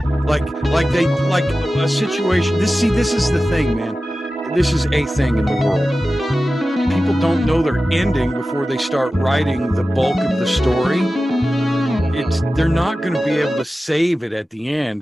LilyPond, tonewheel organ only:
\new Staff \with { instrumentName = "Tonewheel organ" } { \time 4/4 \key cis \minor \tempo 4 = 106 << { r1 | r2. gis''8 e''8 | r1 | r1 |
r1 | r1 | } \\ { <b dis' e' gis'>1~ | <b dis' e' gis'>1 | <b dis' e' b'>1~ | <b dis' e' b'>1 |
<a cis' e' gis'>1~ | <a cis' e' gis'>1 | } >> }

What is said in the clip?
Like like they like a situation. This see this is the thing, man. This is a thing in the world. People don't know their ending before they start writing the bulk of the story. Mhm. It's they're not going to be able to save it at the end.